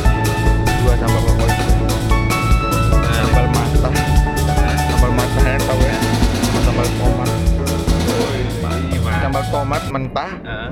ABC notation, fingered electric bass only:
X:1
M:4/4
L:1/16
Q:"Swing 16ths" 1/4=146
K:A
V:1 name="Fingered electric bass" clef=bass
A,,,3 A,,,4 A,,,2 z A,,,2 A,,,4 | A,,,3 A,,,4 A,,,2 z A,,,2 C,,4 | D,,3 D,,4 D,,2 z D,,2 D,,4 | A,,,3 A,,,4 A,,,2 z A,,,2 F,,,2 G,,,2 |
A,,,6 A,,, E,,4- E,, E,,2 A,,,2 | A,,,3 E,,3 E,,4 A,,,4- A,,, F,,, |]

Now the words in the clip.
iya Dua sambal favorit, Bre. Nah, Sambal matah, Nah, sambal matah kan tahu Iya. ya? Sama sambal tomat. Oh, mantap. Sambal tomat mentah, Heeh.